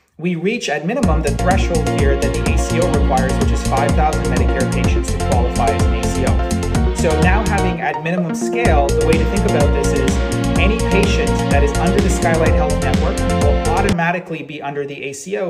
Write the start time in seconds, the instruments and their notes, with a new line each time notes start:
1.03 fingered electric bass A#1, string section F3 A#3 C#4, synth arpeggio sound A#3, electric grand piano C#4 F4 A#4 F5, kick, closed hi-hat
1.15 synth arpeggio sound F4
1.27 fingered electric bass A#1, synth arpeggio sound A#3, closed hi-hat
1.39 fingered electric bass A#1, electric grand piano C#4 F4 A#4 F5, synth arpeggio sound A#4, closed hi-hat
1.51 fingered electric bass A#2, synth arpeggio sound A#3, kick, closed hi-hat
1.63 synth arpeggio sound F4
1.75 fingered electric bass A#1, synth arpeggio sound A#3, closed hi-hat
1.86 fingered electric bass A#2, electric grand piano C#4 F4 A#4 F5, synth arpeggio sound A#4, closed hi-hat
1.98 fingered electric bass A#1, synth arpeggio sound A#3, kick, closed hi-hat
2.10 synth arpeggio sound F4
2.22 fingered electric bass A#1, synth arpeggio sound A#3, electric grand piano C#4 F4 A#4 F5, closed hi-hat
2.34 fingered electric bass A#1, synth arpeggio sound A#4, closed hi-hat
2.46 fingered electric bass A#1, synth arpeggio sound A#3, kick, closed hi-hat
2.58 electric grand piano C#4 F4 A#4 F5, synth arpeggio sound F4
2.70 fingered electric bass A#2, synth arpeggio sound A#3, closed hi-hat
2.82 fingered electric bass A#1, synth arpeggio sound A#4, closed hi-hat
2.94 fingered electric bass A#1, synth arpeggio sound A#3, electric grand piano C#4 F4 A#4 F5, kick, closed hi-hat
3.06 synth arpeggio sound F4
3.17 fingered electric bass A#1, synth arpeggio sound A#3, closed hi-hat
3.29 fingered electric bass A#1, electric grand piano C#4 F4 A#4 F5, synth arpeggio sound A#4, closed hi-hat
3.41 fingered electric bass A#2, synth arpeggio sound A#3, kick, closed hi-hat
3.53 synth arpeggio sound F4
3.65 fingered electric bass A#1, synth arpeggio sound A#3, closed hi-hat
3.77 fingered electric bass A#2, electric grand piano C#4 F4 A#4 F5, synth arpeggio sound A#4, closed hi-hat
3.89 fingered electric bass A#1, synth arpeggio sound A#3, kick, closed hi-hat
4.01 synth arpeggio sound F4
4.13 fingered electric bass A#1, synth arpeggio sound A#3, electric grand piano C#4 F4 A#4 F5, closed hi-hat
4.25 fingered electric bass A#1, synth arpeggio sound A#4, closed hi-hat
4.36 fingered electric bass A#1, synth arpeggio sound A#3, kick, closed hi-hat
4.48 electric grand piano C#4 F4 A#4 F5, synth arpeggio sound F4
4.60 fingered electric bass A#2, synth arpeggio sound A#3, closed hi-hat
4.72 fingered electric bass A#1, synth arpeggio sound A#4, closed hi-hat
4.84 fingered electric bass F1, string section A3 C4, synth arpeggio sound A3, electric grand piano C4 F4 A4 F5, kick, closed hi-hat
4.96 synth arpeggio sound F4
5.08 fingered electric bass F1, synth arpeggio sound A3, closed hi-hat
5.20 fingered electric bass F1, electric grand piano C4 F4 A4 F5, synth arpeggio sound A4, closed hi-hat
5.32 fingered electric bass F2, synth arpeggio sound A3, kick, closed hi-hat
5.44 synth arpeggio sound F4
5.56 fingered electric bass F1, synth arpeggio sound A3, closed hi-hat
5.67 fingered electric bass F2, electric grand piano C4 F4 A4 F5, synth arpeggio sound A4, closed hi-hat
5.79 fingered electric bass F1, synth arpeggio sound A3, kick, closed hi-hat
5.91 synth arpeggio sound F4
6.03 fingered electric bass F1, synth arpeggio sound A3, electric grand piano C4 F4 A4 F5, closed hi-hat
6.15 fingered electric bass F1, synth arpeggio sound A4, closed hi-hat
6.27 fingered electric bass F1, synth arpeggio sound A3, kick, closed hi-hat
6.39 electric grand piano C4 F4 A4 F5, synth arpeggio sound F4
6.51 fingered electric bass F2, synth arpeggio sound A3, closed hi-hat
6.63 fingered electric bass F1, synth arpeggio sound A4, closed hi-hat
6.75 fingered electric bass D#2, string section F#3 A#3 D#4, synth arpeggio sound A#3, electric grand piano D#4 F#4 A#4 F#5, kick, closed hi-hat
6.87 synth arpeggio sound F#4
6.98 fingered electric bass D#2, synth arpeggio sound A#3, closed hi-hat
7.10 fingered electric bass D#2, electric grand piano D#4 F#4 A#4 F#5, synth arpeggio sound A#4, closed hi-hat
7.22 fingered electric bass A#1, synth arpeggio sound A#3, kick, closed hi-hat
7.34 synth arpeggio sound F#4
7.46 fingered electric bass D#2, synth arpeggio sound A#3, closed hi-hat
7.58 fingered electric bass A#1, electric grand piano D#4 F#4 A#4 F#5, synth arpeggio sound A#4, closed hi-hat
7.70 synth arpeggio sound A#3
7.82 synth arpeggio sound F#4
7.94 synth arpeggio sound A#5
8.06 synth arpeggio sound D#4
8.17 synth arpeggio sound D#5
8.29 synth arpeggio sound A#3
8.41 synth arpeggio sound A#3, soft synth lead F4
8.53 synth arpeggio sound A#3
8.65 fingered electric bass A#1, string section F3 A#3 C#4, electric grand piano C#4 F4 A#4 F5, kick, closed hi-hat
8.89 fingered electric bass A#1, soft synth lead A#4, closed hi-hat
9.01 fingered electric bass A#1, electric grand piano C#4 F4 A#4 F5, closed hi-hat
9.13 fingered electric bass A#2, soft synth lead A#4, kick, snare, closed hi-hat
9.36 fingered electric bass A#1, soft synth lead A4, closed hi-hat
9.48 fingered electric bass A#2, electric grand piano C#4 F4 A#4 F5, closed hi-hat
9.60 fingered electric bass A#1, soft synth lead A#4, kick, closed hi-hat
9.84 fingered electric bass A#1, electric grand piano C#4 F4 A#4 F5, soft synth lead A#4, closed hi-hat
9.96 fingered electric bass A#1, closed hi-hat
10.08 fingered electric bass A#1, kick, snare, closed hi-hat
10.20 electric grand piano C#4 F4 A#4 F5
10.32 fingered electric bass A#2, closed hi-hat
10.44 fingered electric bass A#1, closed hi-hat
10.56 fingered electric bass A#1, electric grand piano C#4 F4 A#4 F5, soft synth lead C#5, kick, closed hi-hat
10.79 fingered electric bass A#1, soft synth lead A#4, closed hi-hat
10.91 fingered electric bass A#1, electric grand piano C#4 F4 A#4 F5, closed hi-hat
11.03 fingered electric bass A#2, kick, snare, closed hi-hat
11.27 fingered electric bass A#1, soft synth lead A#4, closed hi-hat
11.39 fingered electric bass A#2, electric grand piano C#4 F4 A#4 F5, closed hi-hat
11.51 fingered electric bass A#1, soft synth lead A#4, kick, closed hi-hat
11.75 fingered electric bass A#1, electric grand piano C#4 F4 A#4 F5, closed hi-hat
11.87 fingered electric bass A#1, closed hi-hat
11.99 fingered electric bass A#1, soft synth lead F4, kick, snare, closed hi-hat
12.10 electric grand piano C#4 F4 A#4 F5, snare
12.22 fingered electric bass A#2, soft synth lead C5, closed hi-hat
12.34 fingered electric bass A#1, closed hi-hat
12.46 fingered electric bass F1, string section A3 C4, electric grand piano C4 F4 A4 F5, kick, closed hi-hat
12.70 fingered electric bass F1, closed hi-hat
12.82 fingered electric bass F1, electric grand piano C4 F4 A4 F5, closed hi-hat
12.94 fingered electric bass F2, kick, snare, closed hi-hat
13.18 fingered electric bass F1, soft synth lead C5, closed hi-hat
13.29 fingered electric bass F2, electric grand piano C4 F4 A4 F5, closed hi-hat
13.41 fingered electric bass F1, kick, closed hi-hat
13.65 fingered electric bass F1, electric grand piano C4 F4 A4 F5, soft synth lead A#4, closed hi-hat
13.77 fingered electric bass F1, closed hi-hat
13.89 soft synth lead A4, kick, snare, closed hi-hat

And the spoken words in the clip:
we reach at minimum the threshold here that the ACO requires, which is 5,000 Medicare patients to qualify as an ACO. So now having at minimum scale, the way to think about this is any patient that is under the Skylight Health Network will automatically be under the ACO